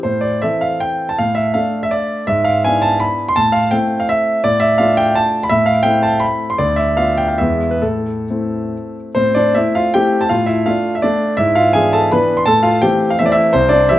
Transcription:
0.03 0.41 A2 soft
0.03 0.22 C5 medium
0.21 0.41 D5 medium
0.42 1.13 E3 soft
0.42 1.13 C4 soft
0.42 1.13 A4 soft
0.42 0.62 E5 medium
0.61 0.81 F5 medium
0.80 1.08 G5 medium
1.09 1.17 A5 medium
1.18 1.53 A2 medium
1.18 1.35 F5 medium
1.35 1.53 E5 medium
1.54 2.23 A3 soft
1.54 2.23 D4 soft
1.54 2.23 A4 soft
1.54 1.82 F5 medium
1.83 1.91 E5 medium
1.91 2.26 D5 medium
2.27 2.63 G#2 medium
2.27 2.45 E5 medium
2.44 2.63 F5 medium
2.64 3.33 B3 soft
2.64 3.33 D4 soft
2.64 3.33 E4 soft
2.64 2.83 G#5 medium
2.82 3.01 A5 medium
3.00 3.27 B5 medium
3.29 3.36 C6 loud
3.36 3.72 A2 medium
3.36 3.53 A5 loud
3.52 3.72 F5 medium
3.71 4.39 A3 soft
3.71 4.39 C4 soft
3.71 4.40 E4 soft
3.71 4.00 G5 medium
4.00 4.09 F5 medium
4.09 4.43 E5 medium
4.44 4.78 A2 medium
4.44 4.61 D5 medium
4.60 4.79 E5 medium
4.78 5.46 A3 soft
4.78 5.47 D4 soft
4.78 5.47 F4 soft
4.78 4.97 F5 medium
4.97 5.15 G5 medium
5.15 5.42 A5 loud
5.43 5.51 B5 medium
5.49 5.85 A2 medium
5.49 5.67 E5 loud
5.66 5.85 F5 medium
5.83 6.54 A3 soft
5.83 6.54 C4 soft
5.83 6.54 E4 soft
5.83 6.03 G5 loud
6.03 6.22 A5 medium
6.20 6.48 B5 medium
6.50 6.59 C6 medium
6.58 6.96 D2 medium
6.58 6.77 D5 medium
6.76 6.97 E5 medium
6.97 7.34 B3 soft
6.97 7.34 F4 soft
6.97 7.17 F5 medium
7.18 7.28 G5 medium
7.28 7.38 F5 medium
7.38 7.81 E2 soft
7.38 7.78 G#3 soft
7.38 7.78 B3 soft
7.38 7.78 E4 soft
7.38 7.70 E5 medium
7.71 7.81 B4 medium
7.82 8.27 A2 soft
7.82 8.94 A4 medium
8.30 9.12 A3 soft
8.30 9.12 C4 soft
8.30 9.12 E4 soft
9.15 9.54 A2 soft
9.15 9.33 C4 medium
9.15 9.34 C5 medium
9.35 9.54 D4 medium
9.35 9.54 D5 medium
9.55 9.90 A3 soft
9.55 9.90 C4 soft
9.55 9.74 E4 medium
9.55 9.74 E5 medium
9.75 9.93 F4 medium
9.75 9.93 F5 medium
9.94 10.27 A3 soft
9.94 10.27 C4 soft
9.94 10.27 E4 soft
9.94 10.19 G4 medium
9.94 10.21 G5 medium
10.21 10.29 A5 medium
10.29 10.65 A2 medium
10.29 10.46 F4 medium
10.29 10.47 F5 medium
10.46 10.64 E4 medium
10.46 10.65 E5 medium
10.66 11.00 A3 soft
10.66 11.01 D4 soft
10.66 10.93 F4 medium
10.66 10.95 F5 medium
10.95 11.04 E5 medium
11.02 11.34 A3 soft
11.02 11.36 D4 medium
11.02 11.37 D5 medium
11.37 11.72 G#2 medium
11.37 11.54 E4 medium
11.37 11.54 E5 medium
11.55 11.73 F4 medium
11.55 11.73 F5 medium
11.73 12.07 E3 soft
11.73 12.08 B3 soft
11.73 12.08 D4 soft
11.73 11.92 G#4 medium
11.73 11.92 G#5 medium
11.93 12.10 A4 medium
11.93 12.11 A5 medium
12.12 12.43 E3 medium
12.12 12.44 B3 medium
12.12 12.44 D4 medium
12.12 12.36 B4 medium
12.12 12.38 B5 medium
12.37 12.46 C6 medium
12.46 12.81 A2 medium
12.46 12.63 A4 medium
12.46 12.63 A5 loud
12.63 12.81 F4 medium
12.63 12.81 F5 medium
12.82 13.15 E3 soft
12.82 13.15 A3 soft
12.82 13.15 C4 medium
12.82 13.08 G4 medium
12.82 13.10 G5 medium
13.10 13.19 F5 medium
13.19 13.51 E3 medium
13.19 13.51 A3 medium
13.19 13.51 C4 medium
13.19 13.25 E5 medium
13.26 13.32 D5 medium
13.32 13.53 E4 medium
13.32 13.54 E5 medium
13.53 13.88 C2 medium
13.53 13.70 C4 medium
13.53 13.71 C5 loud
13.69 13.87 D4 medium
13.69 13.88 D5 medium
13.89 13.98 E3 soft
13.89 13.98 G3 soft
13.89 13.98 C4 soft
13.89 13.98 E4 medium
13.89 13.98 E5 medium

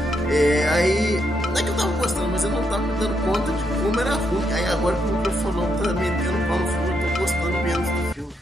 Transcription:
0.00 2.13 D2 medium
0.00 2.12 C3 medium
0.00 2.12 F3 medium
0.00 2.12 A3 medium
0.00 8.13 A3 medium
0.00 2.12 D4 medium
0.00 2.12 F4 medium
0.00 0.10 C5 medium
0.00 2.12 C5 medium
0.00 0.26 D5 loud
0.00 2.12 F5 medium
0.00 impact medium
0.13 high woodblock medium
0.24 0.57 A3 medium
0.24 0.58 D4 medium
0.24 0.58 F4 medium
0.24 0.58 C5 medium
0.24 1.91 F5 loud
0.60 0.93 A3 medium
0.60 0.93 D4 medium
0.60 0.94 F4 medium
0.60 0.94 C5 medium
0.96 1.29 A3 medium
0.96 1.29 D4 medium
0.96 1.29 F4 medium
0.96 1.29 C5 medium
1.31 1.52 A3 medium
1.31 1.52 D4 medium
1.31 1.52 F4 medium
1.31 1.53 C5 medium
1.44 high woodblock medium
1.55 1.76 A3 medium
1.55 1.76 D4 medium
1.55 1.76 F4 medium
1.55 1.76 C5 medium
1.79 2.00 A3 medium
1.79 2.00 D4 medium
1.79 2.00 F4 medium
1.79 2.01 C5 medium
2.03 high woodblock medium
2.15 5.94 A1 medium
2.15 5.92 D3 medium
2.15 5.92 E3 medium
2.15 2.48 A3 medium
2.15 5.93 A3 medium
2.15 2.48 D4 medium
2.15 5.93 D4 medium
2.15 5.92 E4 medium
2.15 5.93 E4 medium
2.15 2.48 E4 medium
2.15 5.92 A4 medium
2.15 5.93 D5 medium
2.15 2.48 D5 medium
2.15 5.93 E5 medium
2.50 2.84 A3 medium
2.50 2.84 D4 medium
2.50 2.84 E4 medium
2.50 2.84 D5 medium
2.86 3.19 A3 medium
2.86 3.20 D4 medium
2.86 3.20 E4 medium
2.86 3.20 D5 medium
3.22 3.42 A3 medium
3.22 3.43 D4 medium
3.22 3.43 E4 medium
3.22 3.43 D5 medium
3.34 high woodblock medium
3.46 3.66 A3 medium
3.46 3.66 D4 medium
3.46 3.67 E4 medium
3.46 3.67 D5 medium
3.70 3.90 A3 medium
3.70 3.91 D4 medium
3.70 3.91 E4 medium
3.70 3.91 D5 medium
3.94 high woodblock medium
4.05 4.38 A3 medium
4.05 4.39 D4 medium
4.05 4.39 E4 medium
4.05 4.39 D5 medium
4.41 4.74 A3 medium
4.41 4.74 D4 medium
4.41 4.74 E4 medium
4.41 4.75 D5 medium
4.77 5.10 A3 medium
4.77 5.10 D4 medium
4.77 5.10 E4 medium
4.77 5.10 D5 medium
5.12 5.22 A3 medium
5.12 5.22 D4 medium
5.12 5.23 E4 medium
5.12 5.23 D5 medium
5.24 5.37 A3 medium
5.24 5.38 D4 medium
5.24 5.38 E4 medium
5.24 5.38 C5 medium
5.24 high woodblock medium
5.60 5.73 A3 medium
5.60 5.73 D4 medium
5.60 5.74 E4 medium
5.60 5.74 D5 medium
5.84 high woodblock medium
5.96 8.13 D2 medium
5.96 8.13 C3 medium
5.96 8.13 F3 medium
5.96 6.29 A3 medium
5.96 8.13 A3 medium
5.96 6.29 D4 medium
5.96 7.85 D4 medium
5.96 8.13 D4 medium
5.96 8.13 F4 medium
5.96 6.29 F4 medium
5.96 8.13 C5 medium
5.96 6.29 C5 medium
5.96 6.22 E5 medium
5.96 8.13 F5 medium
6.20 6.93 D5 medium
6.31 6.65 A3 medium
6.31 6.65 D4 medium
6.31 6.65 F4 medium
6.31 6.65 C5 medium
6.67 7.00 A3 medium
6.67 7.00 D4 medium
6.67 7.01 F4 medium
6.67 7.01 C5 medium
6.92 7.64 F5 loud
7.03 7.23 A3 medium
7.03 7.24 D4 medium
7.03 7.24 F4 medium
7.03 7.24 C5 medium
7.15 high woodblock medium
7.27 7.47 A3 medium
7.27 7.47 D4 medium
7.27 7.48 F4 medium
7.27 7.48 C5 medium
7.50 7.71 A3 medium
7.50 7.72 D4 medium
7.50 7.72 F4 medium
7.50 7.72 C5 medium
7.63 7.88 G5 loud
7.75 high woodblock medium
7.86 8.13 A3 medium
7.86 8.13 C4 medium
7.86 8.13 D4 medium
7.86 8.13 F4 medium
7.86 8.13 C5 medium
7.86 8.10 F5 loud

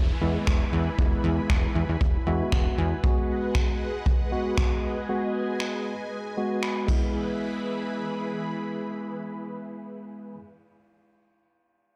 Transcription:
0.00 0.13 E1 loud
0.00 3.00 E3 medium
0.00 3.00 E4 medium
0.00 6.84 B4 medium
0.00 3.00 G#5 medium
0.00 3.00 B5 medium
0.00 downlifter medium
0.21 0.38 E2 medium
0.21 0.85 G#3 medium
0.21 0.85 B3 medium
0.21 0.85 E4 medium
0.47 0.64 E1 loud
0.47 finger snap loud
0.47 kick loud
0.73 0.90 E2 medium
0.98 1.15 E1 loud
0.98 1.82 G#3 medium
0.98 1.82 B3 medium
0.98 1.82 E4 loud
0.98 kick loud
1.24 1.41 E2 loud
1.50 1.67 E1 loud
1.50 finger snap loud
1.50 kick loud
1.75 1.84 E2 loud
1.89 1.97 E2 medium
2.01 2.18 E1 loud
2.01 kick loud
2.27 2.44 E2 loud
2.27 2.90 G#3 medium
2.27 2.90 B3 medium
2.27 2.90 F#4 medium
2.27 2.51 E5 medium
2.52 2.69 E1 loud
2.52 2.76 F#5 medium
2.52 finger snap loud
2.52 kick loud
2.78 2.95 E2 loud
2.78 3.02 G#5 medium
3.04 3.87 G#3 medium
3.04 6.85 G#3 medium
3.04 3.88 B3 medium
3.04 3.88 F#4 loud
3.04 6.85 G#4 medium
3.04 6.85 D#5 medium
3.04 5.07 F#5 medium
3.04 kick loud
3.55 finger snap loud
3.55 kick loud
4.06 kick loud
4.32 4.95 G#3 medium
4.32 4.95 B3 medium
4.32 4.95 F#4 medium
4.58 finger snap loud
4.58 kick loud
5.09 5.93 G#3 medium
5.09 5.93 B3 medium
5.09 5.93 F#4 medium
5.09 6.87 G#5 medium
5.60 finger snap loud
6.37 6.85 G#3 medium
6.37 6.87 B3 medium
6.37 6.89 F#4 medium
6.63 6.87 B5 medium
6.63 finger snap loud
6.86 10.36 E3 medium
6.86 10.34 G#3 medium
6.86 10.36 B3 medium
6.86 10.36 E4 medium
6.86 10.36 G#4 medium
6.86 10.36 B4 medium
6.86 10.36 B5 medium
6.86 kick loud
6.86 ride medium
6.91 10.38 E4 medium

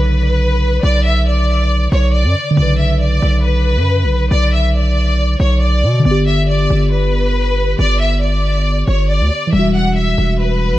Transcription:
0.00 0.79 B1 loud
0.00 2.53 C#3 medium
0.00 2.50 D3 medium
0.00 0.79 B4 medium
0.00 2.56 B4 medium
0.83 1.88 B1 loud
0.83 1.02 D5 loud
1.05 1.24 E5 medium
1.27 1.88 D5 medium
1.92 2.26 B1 loud
1.92 2.11 C#5 medium
2.14 2.55 D5 medium
2.25 2.35 F#2 loud
2.51 5.98 D3 medium
2.57 3.20 B1 loud
2.57 6.01 C#3 medium
2.57 2.76 D5 loud
2.62 6.04 B4 medium
2.79 2.98 E5 medium
3.00 3.41 D5 medium
3.22 3.78 B1 loud
3.44 4.27 B4 medium
3.77 4.05 F#2 loud
4.04 4.30 B1 loud
4.31 5.36 B1 loud
4.31 4.50 D5 loud
4.53 4.72 E5 medium
4.75 5.36 D5 medium
5.40 5.85 B1 loud
5.40 5.59 C#5 medium
5.61 6.02 D5 medium
5.83 6.04 B2 loud
5.99 9.46 D3 medium
6.04 6.68 G1 loud
6.04 9.49 B3 medium
6.04 6.23 D5 loud
6.11 9.52 G4 medium
6.27 6.46 E5 medium
6.49 6.89 D5 medium
6.70 7.75 G1 loud
6.92 7.75 B4 medium
7.79 8.84 G1 loud
7.79 7.98 D5 loud
8.01 8.19 E5 medium
8.22 8.84 D5 medium
8.87 9.22 G1 loud
8.87 9.06 C#5 medium
9.09 9.50 D5 medium
9.20 9.31 D2 loud
9.47 10.78 E3 medium
9.53 10.15 E1 loud
9.53 10.78 G3 medium
9.53 9.71 E5 loud
9.59 10.78 F#4 medium
9.75 9.93 F#5 medium
9.96 10.37 E5 medium
10.18 10.74 E1 loud
10.40 10.78 B4 medium
10.72 10.78 B1 loud

